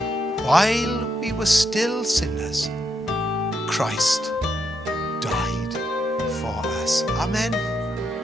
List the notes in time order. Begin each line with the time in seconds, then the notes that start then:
Already playing: A#3 D#4 G4
0.38 D2 D3 A4
0.83 A3 D4 F#4
1.27 A1 A3
1.74 A3 D4 F#4
2.16 D2 D3
2.62 A3 D4 F#5
3.07 A1 A3 G4
3.51 A3 D4 F#4 A4
3.91 D5
3.97 A3 D4 F#4 C5
4.41 D#2 D#3 D5
4.85 A#3 D#4 G4 D#5
5.30 A#1 A#3 D5
5.74 A#3 D#4 G4 C5
6.18 D#2 D#3 A#4
6.63 A#3 D#4 G4 C5
7.08 A#1 A#3 D5
7.53 A#3 D#4 G4 D#5
7.97 A#3 D#4 G4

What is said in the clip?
While we were still sinners, Christ died for us. Amen